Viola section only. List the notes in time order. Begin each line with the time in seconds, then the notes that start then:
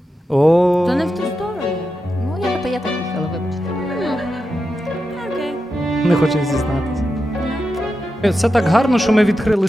1.21 A3
1.62 A3
2.44 B3
2.85 B3
3.68 F#4
4.09 F#4
4.92 F#4
5.33 F#4
6.14 F#4
6.55 F#4
7.38 E4
7.60 F#4
7.80 G#4
8.01 F4
8.62 A4
9.03 A4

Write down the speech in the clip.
О. То не в ту сторону. Ну, я, я так їхала, вибачте. Окей. Не хоче зізнатись. На. Це так гарно, що ми відкрили